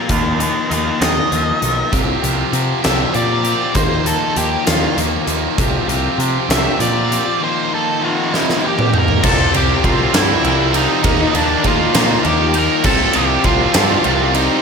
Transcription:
Already playing: overdriven electric guitar F4, lead electric guitar D5
0.08 picked electric bass D#2, overdriven electric guitar D#3 F3 A#3 D#4, clean electric guitar F4, lead electric guitar G4, kick, closed hi-hat
0.12 lead electric guitar D#5
0.38 overdriven electric guitar F3 A#3 D#4, clean electric guitar F4, lead electric guitar G4 D#5, closed hi-hat
0.71 picked electric bass D#2, overdriven electric guitar D#3 F3 A#3 D#4, clean electric guitar F4, lead electric guitar G4 D#5, closed hi-hat
1.00 picked electric bass D#2, overdriven electric guitar A#3 D#4, clean electric guitar F4, lead electric guitar D#5, snare, closed hi-hat
1.04 overdriven electric guitar F3
1.31 picked electric bass D#2, overdriven electric guitar D#3 F3 A#3 D#4, clean electric guitar F4, closed hi-hat
1.61 picked electric bass B1, overdriven electric guitar A#3 D#4, clean electric guitar F4, closed hi-hat
1.66 overdriven electric guitar F3
1.91 picked electric bass C2, overdriven electric guitar C3 F3 C4 F4 G4, kick, closed hi-hat
2.22 picked electric bass C2, overdriven electric guitar C4 F4 G4, closed hi-hat
2.52 picked electric bass C3, overdriven electric guitar F3 C4 F4 G4, closed hi-hat
2.83 picked electric bass C2, distorted electric guitar C3 F3, overdriven electric guitar C4 F4 G4, lead electric guitar E5, snare, closed hi-hat
3.13 picked electric bass A#2, overdriven electric guitar F3 C4 F4 G4, lead electric guitar D5, closed hi-hat
3.43 overdriven electric guitar C4 F4 G4, closed hi-hat
3.74 picked electric bass D#2, overdriven electric guitar D#3 F3 A#3 D#4, lead electric guitar C5, kick, closed hi-hat
4.04 overdriven electric guitar F3 A#3 D#4, lead electric guitar A4, closed hi-hat
4.35 picked electric bass D#2, overdriven electric guitar D#3 F3 A#3 D#4, lead electric guitar G4, closed hi-hat
4.66 picked electric bass D#2, distorted electric guitar D#3, overdriven electric guitar F3 A#3 D#4, lead electric guitar F4, snare, closed hi-hat
4.96 picked electric bass D#2, overdriven electric guitar D#3 F3 A#3 D#4, closed hi-hat
5.26 picked electric bass D#2, overdriven electric guitar F3 A#3 D#4, closed hi-hat
5.57 picked electric bass C2, overdriven electric guitar C3 F3 C4 F4 G4, kick, closed hi-hat
5.87 picked electric bass C2, overdriven electric guitar C4 F4 G4, closed hi-hat
6.18 picked electric bass C3, overdriven electric guitar F3 C4 F4 G4, closed hi-hat
6.48 picked electric bass C2, distorted electric guitar C3 F3, overdriven electric guitar C4 F4 G4, lead electric guitar E5, snare, closed hi-hat
6.78 picked electric bass A#2, overdriven electric guitar F3 C4 F4 G4, lead electric guitar D5, closed hi-hat
7.09 overdriven electric guitar C4 F4 G4, closed hi-hat
7.40 overdriven electric guitar D#3 F3 A#3 D#4, lead electric guitar C5
7.70 overdriven electric guitar F3 A#3 D#4
7.74 lead electric guitar A4
7.99 overdriven electric guitar D#3 F3 A#3 D#4
8.04 lead electric guitar F4 G4 F5
8.31 overdriven electric guitar F3 A#3 D#4, snare
8.35 distorted electric guitar D#3, lead electric guitar D#4
8.49 snare
8.60 overdriven electric guitar D#3 F3 A#3 D#4
8.66 lead electric guitar G4 G5
8.79 mid tom
8.91 overdriven electric guitar F3 A#3 D#4, mid tom
8.99 lead electric guitar A#4 A#5
9.08 floor tom
9.21 picked electric bass C2, overdriven electric guitar C3 F3 C4 F4 G4, distorted electric guitar G3, lead electric guitar A4 A5, kick, crash
9.51 picked electric bass C2, distorted electric guitar G3, overdriven electric guitar C4 F4 G4, ride
9.56 lead electric guitar G4 G5
9.82 picked electric bass C2, distorted electric guitar C3 G3, overdriven electric guitar F3 C4 F4 G4, lead electric guitar F4 F5, kick, ride
10.12 picked electric bass G2, distorted electric guitar C3 G3, overdriven electric guitar C4 F4 G4, lead electric guitar E4 E5, snare, ride
10.43 picked electric bass C2, distorted electric guitar C3 G3, overdriven electric guitar F3 C4 F4 G4, ride
10.73 distorted electric guitar G3, overdriven electric guitar C4 F4 G4, lead electric guitar D#4 D#5, ride
11.02 picked electric bass D#2, overdriven electric guitar D#3 F3 A#3 D#4, kick, ride
11.33 picked electric bass D#2, overdriven electric guitar F3 A#3 D#4, lead electric guitar D4 D5, ride
11.64 picked electric bass D#2, overdriven electric guitar D#3 F3 A#3 D#4, lead electric guitar F4 F5, kick, ride
11.93 picked electric bass A#2, distorted electric guitar D#3, overdriven electric guitar A#3 D#4, snare, ride
11.98 overdriven electric guitar F3
12.25 picked electric bass D#2, overdriven electric guitar D#3 F3 A#3 D#4, lead electric guitar G4 G5, ride
12.54 overdriven electric guitar F3 A#3 D#4, ride
12.58 lead electric guitar A#4 A#5
12.84 picked electric bass C2, overdriven electric guitar C3 F3 C4 F4 G4, distorted electric guitar G3, lead electric guitar A4 A5, kick, crash
13.13 picked electric bass C2, overdriven electric guitar F4 G4, lead electric guitar G4 G5, ride
13.18 overdriven electric guitar C4
13.44 picked electric bass C2, distorted electric guitar C3 G3, overdriven electric guitar F3 C4 F4, lead electric guitar F4 F5, kick, ride
13.48 overdriven electric guitar G4
13.74 picked electric bass G2, distorted electric guitar C3 G3, overdriven electric guitar C4 F4 G4, snare, ride
14.03 picked electric bass C2, distorted electric guitar C3 G3, overdriven electric guitar F3 C4 F4 G4, ride
14.34 overdriven electric guitar C4 F4 G4, lead electric guitar D#4 D#5, ride

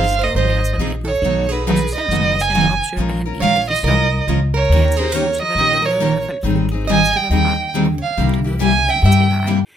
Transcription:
Already playing: upright bass G1, steel-string acoustic guitar C5, violin F5
0.19 steel-string acoustic guitar C5
0.23 violin D#5
0.35 upright bass G#1, steel-string acoustic guitar F3 C4 D#4 G#4 C5, violin D#5
0.78 upright bass A#1, steel-string acoustic guitar F3 C4 D#4 G#4
1.05 steel-string acoustic guitar A4, violin C#5
1.22 upright bass B1, steel-string acoustic guitar B2 D#3 F#3 A3 B3 D#4 F#4 A4
1.49 steel-string acoustic guitar D#4 F#4 G#4, violin B4
1.53 steel-string acoustic guitar A3
1.67 steel-string acoustic guitar B2 D#3 F#3 A3 B3 D#4 F#4 G#4 A4, violin B4
1.95 steel-string acoustic guitar B4, violin D#5
2.08 upright bass F#1, steel-string acoustic guitar B2 D#3 F#3 A3 B3 D#4 F#4 A4
2.41 steel-string acoustic guitar D#5, violin G#5
2.54 steel-string acoustic guitar B2 D#3 F#3 A3 B3 D#4 F#4 A4
2.96 upright bass A#1, steel-string acoustic guitar F3 G#3 C#4 F4
3.01 steel-string acoustic guitar A#4
3.26 steel-string acoustic guitar C#4 F4 A#4
3.40 upright bass A#1, steel-string acoustic guitar F3 G#3 C#4 F4 A#4 C#5, violin F5
3.68 steel-string acoustic guitar C5, violin D#5
3.83 upright bass C2, steel-string acoustic guitar F3 G#3 C#4 A#4, violin D#5
3.88 steel-string acoustic guitar F4 A#4
4.27 upright bass C#2, steel-string acoustic guitar F3 G#3 C#4 F4 A#4
4.54 steel-string acoustic guitar A#4, violin C#5
4.69 upright bass D#2, steel-string acoustic guitar D#3 A#3 C#4 G4
4.73 steel-string acoustic guitar A#4
4.97 steel-string acoustic guitar C#4 G4 G#4 A#4, violin C5
5.12 steel-string acoustic guitar D#3 A#3 C#4 G4 A#4, violin C#5
5.38 steel-string acoustic guitar A#4, violin D#5
5.55 upright bass A#1, steel-string acoustic guitar D#3 A#3 C#4 A#4
5.59 steel-string acoustic guitar G4
5.82 steel-string acoustic guitar A#4, violin C#5
6.00 steel-string acoustic guitar D#3 A#3 C#4 G4 A#4
6.43 upright bass G#1, steel-string acoustic guitar D#3 G3 C4 D#4 G#4
6.72 steel-string acoustic guitar C4 D#4 G#4
6.87 steel-string acoustic guitar D#3 G3 C4 D#4 G#4 D#5, violin G#5
7.13 steel-string acoustic guitar D#5, violin G5
7.30 upright bass D#2, steel-string acoustic guitar D#3 G3 C4 D#4 G#4 D#5, violin G5
7.74 steel-string acoustic guitar D#3 G3 C4 D#4 G#4
7.98 steel-string acoustic guitar C#5
8.02 violin F5
8.17 upright bass C2, steel-string acoustic guitar C3 G3 A#3 E4 G4
8.44 steel-string acoustic guitar A#3 E4 G4
8.59 steel-string acoustic guitar C3 G3 A#3 E4 G4 E5, violin G#5
8.89 steel-string acoustic guitar E5, violin G5
9.02 upright bass G2, steel-string acoustic guitar C3 G3 A#3 E4 G4 E5, violin G5
9.47 steel-string acoustic guitar C3 G3 A#3 E4 G4

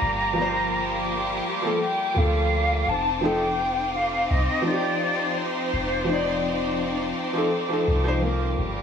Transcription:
Already playing: felt piano F3 A#3 G4, violin section G3 A#3 F4, flute A#5, synth texture D6
0.00 808-style bass G1, violin section G4
0.33 felt piano F3
0.37 felt piano A#3
0.42 felt piano C5
1.62 felt piano F3 A#3
1.67 felt piano A4
1.82 flute G5
2.14 808-style bass D2, felt piano F3 A#3, flute F5
2.18 felt piano A4
2.86 808-style bass F1, violin section C4 D#4 C5, flute A5
3.21 felt piano F3 D#4, flute G5
3.25 felt piano A4
3.95 flute F5
4.31 808-style bass C2, flute D#5
4.62 felt piano F3
4.66 felt piano D#4, flute D5
4.70 felt piano G4
5.38 flute C5
5.73 808-style bass F1
6.04 felt piano F3
6.09 felt piano D#4
6.13 felt piano D5
7.33 felt piano F3 D#4
7.38 felt piano A4
7.69 felt piano F3 D#4
7.73 felt piano A4
7.88 808-style bass C2
8.04 felt piano F3 D#4
8.08 felt piano C5
8.20 felt piano F3 A#3
8.24 felt piano A#4
8.57 808-style bass G1, violin section G3 F4 G4, synth texture D6

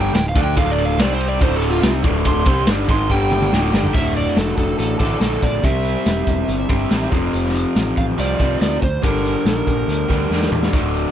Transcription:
Already playing: picked electric bass G1, overdriven electric guitar G2 D3 G3
0.01 electric slide guitar G5
0.13 picked electric bass D1, overdriven electric guitar D2 A2, electric slide guitar G5, snare, ride
0.29 electric slide guitar F5
0.35 picked electric bass D2, overdriven electric guitar D3 A3 D4, kick, ride
0.44 electric slide guitar G5
0.56 picked electric bass D1, overdriven electric guitar D2 A2 D3, electric slide guitar F5, kick, ride
0.71 electric slide guitar D5
0.78 ride
0.85 electric slide guitar F5
0.98 picked electric bass C2, overdriven electric guitar C3 G3 C4, electric slide guitar D5, snare, ride
1.14 electric slide guitar C5
1.20 ride
1.28 electric slide guitar D5
1.41 picked electric bass D1, overdriven electric guitar D2 A2 D3, electric slide guitar C5, kick, ride
1.56 electric slide guitar A4
1.62 ride
1.70 electric slide guitar F4
1.82 picked electric bass C2, overdriven electric guitar C3 G3 C4, snare, ride
2.04 picked electric bass D1, overdriven electric guitar D2 A2 D3, kick, ride
2.25 electric slide guitar C6, kick, ride
2.46 picked electric bass C2, overdriven electric guitar C3 G3 C4, kick, ride
2.67 picked electric bass G1, overdriven electric guitar G2 D3 G3, snare, ride
2.88 picked electric bass G#1, overdriven electric guitar G#2 D#3 G#3, electric slide guitar C6, kick, ride
3.09 picked electric bass G1, overdriven electric guitar G2 D3 G3, electric slide guitar G5, kick
3.31 mid tom
3.42 mid tom
3.52 picked electric bass D1, overdriven electric guitar D2 A2 D3, snare
3.73 picked electric bass G1, overdriven electric guitar G2 D3 G3, snare
3.84 floor tom
3.93 picked electric bass D1, overdriven electric guitar D2 A2 D3, electric slide guitar E5, kick, crash
4.16 electric slide guitar D5, closed hi-hat
4.36 picked electric bass F1, electric slide guitar A4, snare, closed hi-hat
4.47 snare
4.57 picked electric bass F1, electric slide guitar A4, kick, closed hi-hat
4.78 picked electric bass A1, electric slide guitar A4, closed hi-hat
4.99 picked electric bass A1, overdriven electric guitar D2 A2 D3, electric slide guitar A4, kick, closed hi-hat
5.20 picked electric bass A#1, overdriven electric guitar D2 A2 D3, electric slide guitar A4, snare, closed hi-hat
5.42 picked electric bass A#1, electric slide guitar D5, kick, closed hi-hat
5.63 picked electric bass C2, overdriven electric guitar C3 G3 C4, electric slide guitar E5, kick, closed hi-hat
5.85 closed hi-hat
6.06 picked electric bass E1, snare, closed hi-hat
6.17 snare
6.27 picked electric bass E1, kick, closed hi-hat
6.48 picked electric bass G1, closed hi-hat
6.69 picked electric bass G1, overdriven electric guitar C3 G3 C4, kick, closed hi-hat
6.91 picked electric bass A1, overdriven electric guitar C3 G3 C4, snare, closed hi-hat
7.11 picked electric bass F1, overdriven electric guitar F2 C3 F3, kick, closed hi-hat
7.33 picked electric bass F1, closed hi-hat
7.45 snare
7.55 closed hi-hat
7.76 picked electric bass A1, snare, closed hi-hat
7.87 snare
7.97 picked electric bass A1, electric slide guitar F5, kick, closed hi-hat
8.17 picked electric bass C2, overdriven electric guitar F2 C3 F3, electric slide guitar D5, closed hi-hat
8.38 picked electric bass C2, overdriven electric guitar F2 C3 F3, kick, closed hi-hat
8.61 picked electric bass D2, electric slide guitar D5, snare, closed hi-hat
8.82 picked electric bass D2, electric slide guitar C5, kick, closed hi-hat
9.02 picked electric bass G1, overdriven electric guitar G2 D3 G3, electric slide guitar A#4, kick, closed hi-hat
9.15 snare
9.25 closed hi-hat
9.45 picked electric bass A#1, electric slide guitar A#4, snare, closed hi-hat
9.67 picked electric bass A#1, kick, closed hi-hat
9.88 picked electric bass D2, closed hi-hat
10.08 picked electric bass D2, overdriven electric guitar G2 D3 G3, kick, closed hi-hat
10.30 picked electric bass E2, overdriven electric guitar G2 D3 G3, snare
10.42 snare
10.51 picked electric bass E2, mid tom
10.63 snare
10.72 picked electric bass D1, overdriven electric guitar D2 A2 D3, kick, closed hi-hat
10.95 closed hi-hat

